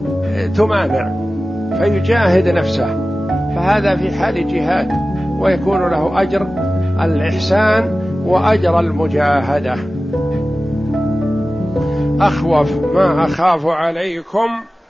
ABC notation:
X:1
M:3/4
L:1/8
Q:1/4=110
K:F#m
V:1 name="Felt piano"
c3 f3 | e2 A c e2 | f6 | g3 f z2 |
e4 c2 | A4- A z | B3 e d2 | B3 A B2 |]
V:2 name="Felt piano"
(3F,, A, C (3E C A, (3E C A, | (3F,, C, C (3E C A, (3E C A, | (3D,, A, B, (3D A B (3D B, A, | (3D,, F, B, (3C F B (3C B, F, |
(3F,, F, A, (3C F C (3A, F, C, | (3F,, F, A, (3C F C (3A, F, C, | (3D,, A,, A, (3A,, D A,, (3A, A,, F, | (3D,, D, B, (3D, C D, (3B, D, F, |]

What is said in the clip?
تمانع فيجاهد نفسه. فهذا في حال جهاد. ويكون له أجر الإحسان وأجر المجاهدة. أخوف ما أخاف عليكم